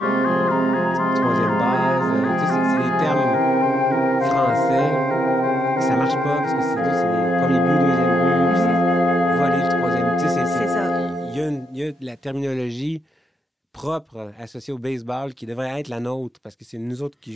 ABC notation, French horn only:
X:1
M:12/8
L:1/16
Q:3/8=31
K:Fm
V:1 name="French horn" clef=bass
A, F, A, F, A, F, A, F, A, F, A, F, D, =E, D, E, D, E, D, E, D, E, D, E, | F,24 |]